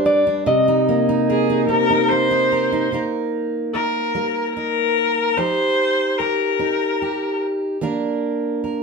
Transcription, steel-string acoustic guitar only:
0.00 0.46 G2 medium
0.00 2.74 G3 medium
0.00 0.26 D4 medium
0.06 0.42 B4 medium
0.27 0.47 D4 medium
0.46 1.67 C3 medium
0.68 1.08 D#4 medium
0.89 2.10 A#3 medium
1.09 1.48 D#4 medium
1.30 2.51 A#4 medium
1.50 1.89 D#4 medium
1.69 2.91 C3 medium
1.90 2.30 D#4 medium
2.11 2.92 A#3 medium
2.31 2.71 D#4 medium
2.52 2.88 A#4 medium
2.72 2.88 D#4 medium
2.92 3.66 C3 medium
2.92 4.14 A#3 soft
2.92 3.74 D#4 medium
2.92 5.33 A#4 medium
3.75 4.56 D#4 soft
4.15 4.88 G3 medium
4.15 5.37 A#3 soft
4.57 5.37 D#4 soft
5.37 6.10 F3 medium
5.37 6.60 D#4 medium
5.37 6.19 G4 medium
6.20 7.02 G4 medium
6.59 7.32 C4 medium
6.59 7.77 D#4 medium
7.02 7.83 G4 medium
7.81 8.54 D#3 medium
7.81 8.82 A#3 medium
7.81 8.82 D4 medium
7.81 8.63 A#4 medium
8.64 8.82 A#4 soft

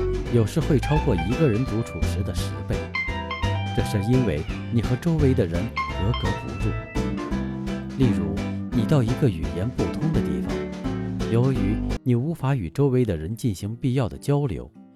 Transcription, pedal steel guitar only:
0.00 0.24 F#4 loud
0.83 1.17 A5 loud
1.18 1.31 G5 medium
1.30 1.53 E5 medium
1.54 2.56 D5 medium
2.95 3.07 C6 loud
3.07 3.19 A#5 loud
3.31 3.42 C6 medium
3.42 3.54 A#5 loud
3.55 4.57 G5 loud
5.77 5.89 C6 loud
5.90 6.01 A#5 loud
6.14 6.25 C6 medium
6.25 6.37 A#5 medium
6.36 7.28 E5 loud

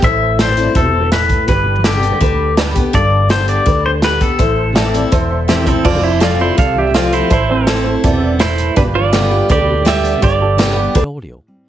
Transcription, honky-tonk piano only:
0.03 0.27 E4 medium
0.03 0.27 A4 medium
0.03 0.27 C5 medium
0.40 0.64 E4 medium
0.40 0.64 A4 medium
0.40 0.64 D5 medium
0.75 0.99 E4 medium
0.75 1.00 A4 medium
0.75 1.00 C5 medium
1.12 1.36 E4 medium
1.12 1.36 A4 medium
1.12 1.36 B4 medium
1.48 1.73 D4 medium
1.48 1.73 G4 medium
1.48 1.72 B4 medium
1.85 2.09 D4 medium
1.85 2.09 G4 medium
1.85 2.09 A4 medium
2.22 2.46 D4 medium
2.22 2.46 G4 medium
2.22 2.46 B4 medium
2.58 2.82 D4 medium
2.58 2.82 G4 medium
2.58 2.82 B4 medium
2.94 3.18 D4 medium
2.94 3.18 G4 medium
2.94 3.18 A4 medium
3.30 3.54 D4 medium
3.30 3.55 G4 medium
3.30 3.55 A4 medium
3.67 3.91 D4 medium
3.67 3.91 G4 medium
3.67 3.91 B4 medium
4.04 4.28 D4 medium
4.04 4.28 G4 medium
4.04 4.28 B4 medium
4.39 4.64 E4 medium
4.39 4.64 A4 medium
4.39 4.64 C5 medium
4.75 5.00 E4 medium
4.75 5.00 A4 medium
4.75 5.00 D5 medium
5.12 5.37 E4 medium
5.12 5.37 A4 medium
5.12 5.37 C5 medium
5.31 5.48 E5 medium
5.48 5.73 E4 medium
5.48 5.73 A4 medium
5.48 5.73 C5 medium
5.48 5.66 G5 medium
5.67 5.84 A5 medium
5.85 5.97 F4 medium
5.85 5.97 A4 medium
5.85 5.97 C5 loud
6.03 6.16 F4 medium
6.03 6.16 A4 medium
6.03 6.16 D5 medium
6.21 6.46 F4 medium
6.21 6.46 A4 medium
6.21 6.46 D5 medium
6.58 6.83 F4 medium
6.58 6.82 A4 medium
6.58 6.82 D5 medium
6.95 7.19 F4 medium
6.95 7.19 A4 medium
6.95 7.19 C5 medium
7.30 7.43 E4 medium
7.30 7.43 A4 medium
7.30 7.43 C5 medium
7.50 7.62 E4 medium
7.50 7.62 A4 medium
7.50 7.62 C5 medium
7.67 7.92 E4 medium
7.67 7.92 A4 medium
7.67 7.92 C5 medium
8.04 8.28 E4 medium
8.04 8.28 A4 medium
8.04 8.29 D5 medium
8.41 8.65 E4 medium
8.41 8.65 A4 medium
8.41 8.65 B4 medium
8.77 8.89 D4 medium
8.77 8.89 G4 medium
8.77 8.89 B4 loud
8.96 9.08 D4 medium
8.96 9.08 G4 medium
8.96 9.08 B4 medium
9.13 9.38 D4 medium
9.13 9.38 G4 medium
9.13 9.38 B4 medium
9.50 9.74 D4 medium
9.50 9.74 G4 medium
9.50 9.74 B4 medium
9.86 10.11 D4 medium
9.86 10.11 G4 medium
9.86 10.11 D5 medium
10.22 10.35 D4 medium
10.22 10.35 G4 medium
10.22 10.35 D5 loud
10.41 10.53 D4 medium
10.41 10.53 G4 medium
10.41 10.53 A4 medium
10.60 10.84 D4 medium
10.60 10.84 G4 medium
10.60 10.84 B4 medium
10.95 11.04 D4 medium
10.95 11.04 G4 medium
10.95 11.04 B4 medium

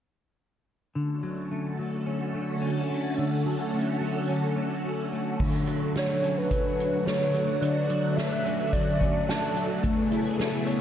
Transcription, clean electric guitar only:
0.95 3.17 D3 medium
1.23 1.78 F#3 soft
1.51 2.34 A3 soft
1.79 3.45 F#3 soft
2.06 2.61 C#4 medium
2.34 2.89 A3 soft
2.62 4.29 C#4 medium
2.90 3.73 A3 soft
3.18 5.40 D3 medium
3.46 4.00 F#3 soft
3.73 4.56 A3 soft
4.01 5.67 F#3 medium
4.29 4.84 C#4 medium
4.56 5.12 A3 soft
4.84 6.22 C#4 medium
5.12 5.95 A3 soft
5.40 7.60 D3 medium
5.68 6.49 F#3 medium
5.96 7.06 A3 medium
6.22 7.64 C#4 medium
6.51 7.33 F#3 medium
7.06 8.16 A3 medium
7.34 7.88 F#3 medium
7.61 9.82 D3 medium
7.89 8.72 F#3 medium
8.16 9.28 A3 soft
8.45 9.00 C#4 medium
8.73 9.54 F#3 medium
9.00 10.39 C#4 medium
9.28 9.83 A3 medium
9.55 9.89 F#3 medium
9.83 10.81 A3 medium
10.12 10.81 E4 medium
10.39 10.81 G#4 soft
10.67 10.81 C#5 medium

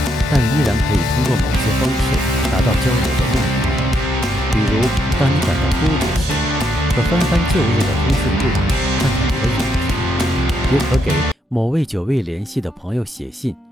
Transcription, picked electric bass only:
0.04 0.18 D2 medium
0.20 0.33 D2 medium
0.35 0.48 D2 medium
0.49 0.63 D2 medium
0.64 0.78 D2 medium
0.79 0.93 D2 medium
0.95 1.08 D2 loud
1.09 1.22 D2 medium
1.24 1.38 D2 loud
1.39 1.52 B1 medium
1.54 1.67 C2 loud
1.69 1.82 C2 medium
1.85 1.98 C2 medium
1.99 2.12 C2 medium
2.14 2.27 C2 medium
2.28 2.42 C2 medium
2.43 2.56 C2 medium
2.59 2.72 C2 medium
2.74 2.87 C2 loud
2.88 3.01 C2 medium
3.03 3.16 C2 medium
3.19 3.32 C2 medium
3.33 3.46 C2 loud
3.46 3.60 C2 medium
3.62 3.76 C2 medium
3.76 3.93 C2 medium
3.93 4.06 C2 loud
4.07 4.20 C2 medium
4.23 4.35 G1 medium
4.37 4.50 C2 medium
4.52 4.65 C3 medium
4.67 4.80 G1 medium
4.82 4.94 A1 medium
4.97 5.10 C2 medium
5.12 5.25 F1 medium
5.27 5.39 F1 medium
5.41 5.54 F1 medium
5.56 5.69 C2 medium
5.71 5.96 C2 medium
6.00 6.13 F1 medium
6.15 6.28 D2 medium
6.31 6.43 D2 medium
6.45 6.58 D2 medium
6.60 6.73 A1 medium
6.75 6.88 D2 medium
6.90 7.03 D3 medium
7.05 7.18 A1 medium
7.19 7.32 C2 medium
7.35 7.48 D2 medium
7.50 7.63 G1 medium
7.64 7.77 G1 medium
7.79 7.92 G1 medium
7.93 8.06 D2 medium
8.10 8.35 D2 medium
8.38 8.51 G1 medium
8.52 8.66 G1 medium
8.69 8.82 C2 medium
8.83 8.96 C2 medium
8.99 9.12 G1 medium
9.13 9.26 C2 medium
9.29 9.42 C3 medium
9.44 9.57 G1 medium
9.59 9.72 A1 medium
9.75 9.91 E2 medium
9.90 10.02 F1 medium
10.05 10.17 F1 medium
10.19 10.31 F1 medium
10.36 10.47 C2 medium
10.49 10.74 C2 medium
10.79 10.91 C#2 medium
10.94 11.06 D2 medium
11.08 11.20 D2 medium
11.23 11.32 D2 medium

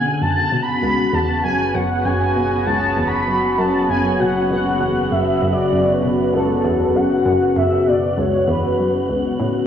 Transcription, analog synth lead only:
0.00 0.23 G#5 loud
0.21 0.64 A5 loud
0.62 1.15 B5 loud
1.14 1.43 A5 loud
1.44 1.76 G#5 loud
1.74 2.06 F#5 loud
2.05 2.68 G#5 loud
2.66 3.09 A5 loud
3.07 3.59 B5 loud
3.58 3.89 A5 loud
3.89 4.22 G#5 loud
4.20 4.50 F#5 medium
4.50 5.13 F#5 loud
5.11 5.54 E5 loud
5.52 5.95 D5 medium
5.93 6.33 B4 medium
6.34 6.97 A4 loud
6.95 7.58 F#5 loud
7.57 7.89 E5 loud
7.87 8.20 D5 medium
8.18 8.48 C#5 medium
8.48 9.66 B4 medium

